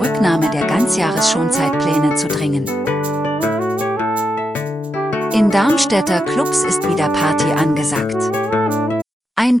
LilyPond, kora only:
<<
  \new Staff \with { instrumentName = "Kora" } { \time 12/8 \key d \major \tempo 4. = 106 e''8 r8 e'8 fis'4. r4 fis'4. a'8~ | a'8 r8 a'8 b'4 d''4 r8 cis''4. e''8~ | e''8 r8 e'8 fis'4 a'4. fis'4. a'8~ | a'8 r8 a'8 b'4 d''4 r8 cis''4. e''8 | }
  \new Staff \with { instrumentName = "Kora" } { \clef bass \time 12/8 \key d \major d4 r8 a4 r8 d'4 r8 d4 r8 | g,4 r8 d4 r8 a,4 r8 a,4 r8 | d4 r8 a4 r8 d'4 r8 d4 r8 | g,4 r8 d4 r8 a,4 r8 a,4 r8 | }
>>